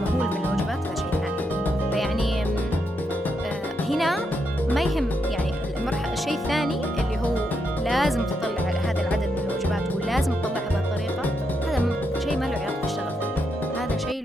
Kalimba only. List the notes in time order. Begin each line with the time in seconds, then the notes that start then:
0.06 G#5
0.20 A#5
0.32 G5
0.45 F#5
0.60 F5
0.74 G5
0.85 F5
0.95 D#5
1.04 C5
1.13 A#4
1.67 D#5
1.81 C#5
1.92 C5
2.45 G#4
2.99 A#4
3.10 C5
3.79 F5
3.93 D#5
4.04 C#5
4.58 A#4
5.12 C5
5.24 C#5
5.93 G#5
6.07 F#5
6.18 F5
6.72 C#5
6.99 F#5
7.13 F5
7.25 D#5
7.78 C5
8.06 D#5
8.19 C#5
8.31 C#5
8.59 C5
8.71 C#5
8.84 C5
8.97 C5
9.11 A4
9.25 A#4
9.37 C5
9.49 A4
10.18 F5
10.43 D#5
10.85 C#5
11.01 C5
11.24 C#5
11.41 D#5
11.58 C#5
11.77 A#4
11.95 C5
12.12 C#5
12.30 F5
12.48 G#5
12.65 F#5
12.83 F5
13.01 D#5
13.18 C#5
13.36 C5
13.53 D#5
13.70 C#5
13.88 C5
14.06 D#5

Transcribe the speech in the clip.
مهول من الوجبات هذا شيء ثاني. فيعني آه، هنا ما يهم يعني المرحلة الشيء الثاني اللي هو لازم تطلع هذا العدد من الوجبات ولازم تطلعها بهالطريقة هذا شيء ما له علاقة في الشغف هذا شيء